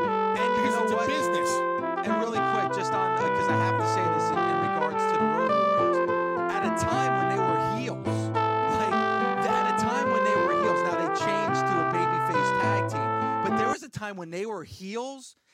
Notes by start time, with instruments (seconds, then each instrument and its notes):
0.03 nylon-string guitar G3
0.08 muted trumpet A4
0.34 nylon-string guitar A4, muted trumpet B4
0.64 nylon-string guitar A3
0.90 nylon-string guitar G3, muted trumpet C5
1.20 nylon-string guitar F3
1.49 nylon-string guitar G4
1.78 nylon-string guitar C4, muted trumpet E4
1.96 muted trumpet G4
2.06 nylon-string guitar A3, muted trumpet E4
2.34 nylon-string guitar C3 E4, muted trumpet G4
2.64 nylon-string guitar E4
2.70 muted trumpet B4
2.79 muted trumpet A4
2.92 nylon-string guitar E4
3.20 nylon-string guitar G3, muted trumpet B4
3.48 nylon-string guitar A2 C4 E4
3.78 nylon-string guitar E4, muted trumpet A4
4.04 nylon-string guitar E3
4.33 nylon-string guitar F3, muted trumpet G4
4.62 nylon-string guitar G3
4.81 muted trumpet B4
4.91 nylon-string guitar G4, muted trumpet A4
5.19 nylon-string guitar A3
5.38 muted trumpet C5
5.49 nylon-string guitar G3, muted trumpet D5
5.77 nylon-string guitar F3 C4 G4 A4
5.94 muted trumpet C5
6.07 nylon-string guitar A4, muted trumpet C5
6.37 nylon-string guitar C4, muted trumpet F4
6.52 muted trumpet G4
6.62 nylon-string guitar A3, muted trumpet E4
6.91 nylon-string guitar C3 E4, muted trumpet G4
7.21 nylon-string guitar E4
7.37 muted trumpet A4
7.48 nylon-string guitar E4
7.76 nylon-string guitar G3
8.05 nylon-string guitar A2 C4 E4 B4
8.34 nylon-string guitar E4, muted trumpet A4
8.63 nylon-string guitar C4
8.91 nylon-string guitar A3, muted trumpet G4
9.20 nylon-string guitar G3 B3
9.36 muted trumpet G4
9.48 nylon-string guitar B3, muted trumpet A4
9.78 nylon-string guitar A3
9.92 muted trumpet B4
10.05 nylon-string guitar G3, muted trumpet C5
10.35 nylon-string guitar F3 C4 G4 A4
10.48 muted trumpet D5
10.63 nylon-string guitar A4, muted trumpet C5
10.91 nylon-string guitar E3, muted trumpet E4
11.07 muted trumpet G4
11.20 nylon-string guitar D3, muted trumpet E4
11.47 nylon-string guitar C3 E4, muted trumpet G4
11.76 nylon-string guitar E4
11.93 muted trumpet A4
12.05 nylon-string guitar E4
12.34 nylon-string guitar G3, muted trumpet B4
12.62 nylon-string guitar A2 C4 E4
12.91 nylon-string guitar E4, muted trumpet A4
13.21 nylon-string guitar C4
13.49 nylon-string guitar A3, muted trumpet G4